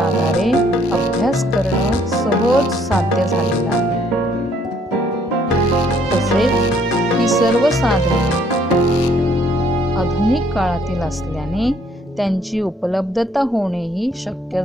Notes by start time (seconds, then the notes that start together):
Already playing: G2 C#5
0.13 F3 A#3 F4 G4 A#4 C#5
0.32 A#1 F3 A#3 F4 G4, cowbell, short guiro
0.53 F3 A#3 F4 G4 F5, cowbell, short guiro
0.72 F3 A#3 C#4 F4, cowbell, long guiro
0.93 A#3 A#4 C#5
1.12 F3 A#3 C#4 F4, cowbell, short guiro
1.32 C2 E5, cowbell, short guiro
1.52 muted nylon-string guitar stroke, cowbell, long guiro
1.71 E3 G3 A#3 C4 E4 G4 A#4
1.91 F2 E3 A#3 C4 E4, cowbell, short guiro
2.12 E3 A#3 C4 E4 C5 F5, cowbell, short guiro
2.32 C3 F3 G#3 C4 F4 G#4 G#5, cowbell, long guiro
2.52 C4 C5 F5
2.71 F3 G#3 C4 F4, cowbell, short guiro
2.91 G2 G3 G4 G5, cowbell, short guiro
3.11 A#3 A#4 C#5, muted nylon-string guitar stroke, cowbell, long guiro
3.31 F3 A#3 F4 G4 A#4 C#5
3.50 A#1 F3 A#3 F4 G4, cowbell, short guiro
3.70 F3 A#3 F4 G4 F5, cowbell, short guiro
3.90 F3 A#3 C#4 F4
4.11 A#3 A#4 C#5
4.31 F3 A#3 C#4 F4
4.52 E5
4.71 muted nylon-string guitar stroke
4.91 E3 G3 A#3 C4 E4 G4 A#4
5.11 E3 A#3 C4 E4
5.31 E3 A#3 C4 E4 C5 F5
5.50 F1 C3 F3 G#3 C4 F4 G#4 G#5, cowbell, long guiro
5.71 C4 C5 F5
5.90 F3 G#3 C4 F4 C5, cowbell, short guiro
6.10 G1 G3 G4 G5, cowbell, short guiro
6.31 A#3 A#4 C#5, muted nylon-string guitar stroke, cowbell, long guiro
6.50 F3 A#3 F4 G4 A#4 C#5
6.70 A#1 F3 A#3 F4 G4 A#4, cowbell, short guiro
6.91 F3 A#3 F4 G4 F5, cowbell, short guiro
7.10 F3 A#3 C#4 F4 C#5, cowbell, long guiro
7.31 A#3 A#4 C#5
7.50 F3 A#3 C#4 F4 A#4, cowbell, short guiro
7.70 C2 E5, cowbell, short guiro
7.90 C5, muted nylon-string guitar stroke, cowbell, long guiro
8.10 E3 G3 A#3 C4 E4 G4 A#4
8.30 F2 E3 A#3 C4 E4 G4, cowbell, short guiro
8.50 E3 A#3 C4 E4 C5 F5, cowbell, short guiro
8.69 F1 F2 C3 F3 G#3 C4 F4 G#4 C5 F5, low bongo, long guiro